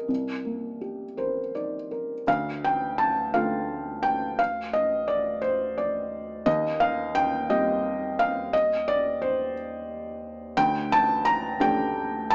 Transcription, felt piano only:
Already playing: A#3 G4 A#4 D#5
0.08 C2
0.45 A#3
0.81 G4
1.17 A#4 C5
1.55 D#4 D5
1.91 A#4
2.27 D2 F5
2.64 G5
2.98 A5
3.34 D3 A3 F4 F5
4.03 G5
4.39 F5
4.73 D#5
5.08 D5
5.42 C5
5.78 D5
6.46 D#2 D#5
6.80 F5
7.15 G5
7.50 G3 C4 G4 D#5
8.19 F5
8.53 D#5
8.88 D5
9.22 C5
10.57 D2 G5
10.92 A5
11.25 A#5
11.60 A3 D4 G4 G5
12.30 A5

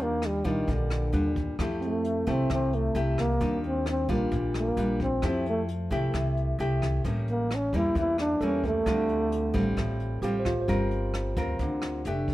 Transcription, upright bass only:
Already playing: D#2
0.45 A#1
0.68 A#1
1.13 D#2
1.59 F2
2.27 C2
2.50 C2
2.95 C2
3.41 D#2
4.09 A#1
4.32 A#1
4.77 A#1
5.23 F2
5.91 C2
6.13 C2
6.59 C2
7.05 A1
7.73 E2
7.95 E2
8.40 E2
8.86 D2
9.54 A1
9.77 A1
10.22 A1
10.68 G1
11.37 D2
11.59 D2
12.05 F1

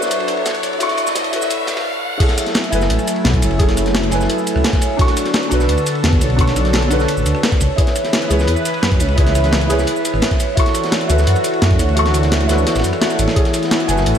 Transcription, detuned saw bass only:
2.73 F#1
2.90 A1
3.25 B1
3.42 F#1
4.12 F#1
4.56 C#2
5.52 B1
5.69 D2
6.04 E2
6.21 B1
6.91 B1
7.17 A1
7.26 D2
7.61 C#2
8.30 C#2
8.48 E2
8.83 F#2
9.00 C#2
9.70 C#2
10.14 G#1
11.10 D2
11.27 F#2
11.62 F#2
11.79 D2
12.49 D2
12.75 A1
12.84 F#2
13.19 A1
13.89 F#1
14.06 A1

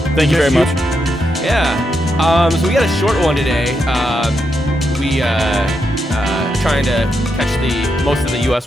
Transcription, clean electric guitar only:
0.61 C4 E4 F4 A4
0.76 C4 E4 F4 A4
1.05 C4 E4 F4 A4
1.62 B3 D4 E4
1.66 G4
2.78 B3 D4 E4 G4
3.07 B3 D4 E4 G4
3.50 B3 D4 E4 G4
3.94 C4 E4 F4 A4
5.23 C4 E4 F4 A4
5.37 C4 E4 F4 A4
5.67 C4 E4 F4 A4
6.23 F3 B3 E4
6.28 G4
7.40 B3 E4 F4 A4
7.68 B3 E4 F4 A4
8.10 B3 E4 F4 A4

